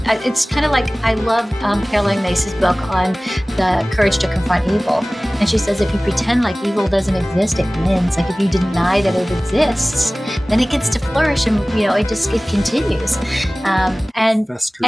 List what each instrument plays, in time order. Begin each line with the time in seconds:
0.06 horn section C4 E4 A4, snare, ride, tambourine
0.20 horn section C4 E4 C5, analog synth lead G4, tambourine
0.42 tambourine
0.51 detuned saw bass A1, analog synth lead A3, horn section C4 G4 A4, kick, ride, tambourine
0.63 ride, tambourine
0.73 analog synth lead C4, ride
0.85 horn section C4 G4 A4, kick, tambourine
0.94 snare, ride, tambourine
1.06 analog synth lead G4, kick, tambourine
1.17 detuned saw bass C2, horn section C4 G4 B4, snare, ride
1.29 analog synth lead A4, tambourine
1.39 ride, tambourine
1.51 horn section C4 G4 A4, kick, tambourine
1.60 analog synth lead C4, ride
1.73 detuned saw bass A1, horn section C4 G4 A4, analog synth lead E4, tambourine
1.83 analog synth lead C4, snare, open hi-hat, tambourine
1.95 detuned saw bass C2, tambourine
2.05 detuned saw bass A2, horn section C4 G4 A4, ride
2.17 analog synth lead A4, snare, tambourine
2.26 detuned saw bass A1, horn section C4 G4 A4, ride, tambourine
2.39 kick, tambourine
2.48 ride
2.60 analog synth lead A3, horn section C4 G4 A4, snare, tambourine
2.70 analog synth lead C4, snare, ride, tambourine
2.83 tambourine
2.92 detuned saw bass C2, horn section C4 G4 B4, ride
3.04 analog synth lead A3, tambourine
3.14 analog synth lead C4, ride, tambourine
3.26 horn section C4 G4 A4, snare, tambourine
3.36 kick, ride
3.48 detuned saw bass A1, horn section C4 G4 A4, snare, tambourine
3.58 snare, ride, tambourine
3.70 detuned saw bass C2, analog synth lead E4, tambourine
3.80 detuned saw bass A2, horn section C4 G4 A4, ride
3.92 kick, tambourine
4.01 detuned saw bass C2, analog synth lead C4, horn section C4 E4 B4, kick, ride, tambourine
4.14 ride, tambourine
4.23 analog synth lead E4, ride
4.36 horn section C4 E4 B4, kick, tambourine
4.46 snare, ride, tambourine
4.58 analog synth lead B4, kick, tambourine
4.67 detuned saw bass E2, horn section C4 E4 C5, snare, ride
4.80 analog synth lead C5, snare, ride, tambourine
4.89 snare, ride, tambourine
5.02 horn section C4 E4 B4, snare, ride, tambourine
5.11 analog synth lead E4, snare, ride
5.23 detuned saw bass C2, horn section C4 E4 B4, analog synth lead G4, snare, ride, tambourine
5.33 analog synth lead E4, snare, open hi-hat, tambourine
5.45 detuned saw bass E2, tambourine
5.55 detuned saw bass G1, horn section C4 E4 B4, kick, ride
5.67 analog synth lead C5, ride, tambourine
5.77 detuned saw bass C2, horn section C4 E4 B4, ride, tambourine
5.89 kick, ride, tambourine
5.99 ride
6.11 analog synth lead C4, horn section C4 E4 B4, ride, tambourine
6.21 analog synth lead E4, snare, ride, tambourine
6.33 tambourine
6.42 detuned saw bass E2, horn section C4 E4 C5, ride
6.54 analog synth lead C4, tambourine
6.65 analog synth lead E4, ride, tambourine
6.77 horn section C4 E4 B4, snare, tambourine
6.86 kick, ride
6.99 detuned saw bass C2, ride, tambourine
7.08 horn section C4 E4 A4, kick, ride, tambourine
7.20 detuned saw bass G1, horn section C4 E4 C5, analog synth lead G4, ride, tambourine
7.31 detuned saw bass E2
7.42 detuned saw bass E2, tambourine
7.52 detuned saw bass A1, string section C3 E3 G3 A3 E4, analog synth lead A3, horn section C4 G4 A4, kick, ride
7.63 ride, tambourine
7.74 analog synth lead C4, ride
7.85 horn section C4 G4 A4, kick, tambourine
7.96 snare, ride, tambourine
8.08 analog synth lead G4, kick, tambourine
8.18 detuned saw bass C2, horn section C4 G4 B4, snare, ride
8.30 analog synth lead A4, tambourine
8.40 ride, tambourine
8.51 horn section C4 G4 A4, kick, tambourine
8.61 analog synth lead C4, ride
8.73 detuned saw bass A1, horn section C4 G4 A4, analog synth lead E4, tambourine
8.83 analog synth lead C4, snare, open hi-hat, tambourine
8.95 detuned saw bass C2, tambourine
9.05 detuned saw bass A2, horn section C4 G4 A4, ride
9.17 analog synth lead A4, snare, tambourine
9.27 detuned saw bass A1, horn section C4 G4 A4, string section D4, ride, tambourine
9.39 kick, tambourine
9.49 ride
9.61 analog synth lead A3, horn section C4 G4 A4, snare, tambourine
9.70 analog synth lead C4, snare, ride, tambourine
9.84 tambourine
9.93 detuned saw bass C2, horn section C4 G4 B4, ride
10.05 analog synth lead A3, tambourine
10.14 analog synth lead C4, ride, tambourine
10.27 horn section C4 G4 A4, snare, tambourine
10.37 kick, ride
10.48 detuned saw bass A1, horn section C4 G4 A4, snare, tambourine
10.58 snare, ride, tambourine
10.70 detuned saw bass C2, analog synth lead E4, tambourine
10.81 detuned saw bass A2, horn section C4 G4 A4, ride
10.92 kick, tambourine
11.02 detuned saw bass C2, analog synth lead C4, horn section C4 E4 B4, string section E4 B4, kick, ride, tambourine
11.14 ride, tambourine
11.24 analog synth lead E4, ride
11.36 horn section C4 E4 B4, kick, tambourine
11.46 snare, ride, tambourine
11.58 analog synth lead B4, kick, tambourine
11.68 detuned saw bass E2, horn section C4 E4 C5, snare, ride
11.80 analog synth lead C5, tambourine
11.90 snare, ride, tambourine
12.02 horn section C4 E4 B4, kick, tambourine
12.12 analog synth lead E4, ride
12.24 detuned saw bass C2, horn section C4 E4 B4, analog synth lead G4, tambourine
12.33 analog synth lead E4, snare, open hi-hat, tambourine
12.45 detuned saw bass E2, tambourine
12.55 detuned saw bass G1, horn section C4 E4 B4, ride
12.67 analog synth lead C5, snare, tambourine
12.77 detuned saw bass C2, horn section C4 E4 B4, string section D4, ride, tambourine
12.89 kick, tambourine
13.00 ride
13.11 horn section C4 E4 B4, analog synth lead C4, snare, tambourine
13.21 analog synth lead E4, snare, ride, tambourine
13.33 tambourine
13.43 detuned saw bass E2, horn section C4 E4 C5, kick, ride
13.55 analog synth lead C4, ride, tambourine
13.65 analog synth lead E4, ride, tambourine
13.77 horn section C4 E4 B4, kick, tambourine
13.87 detuned saw bass G1, snare, ride
13.99 detuned saw bass G1, kick, tambourine
14.08 snare, ride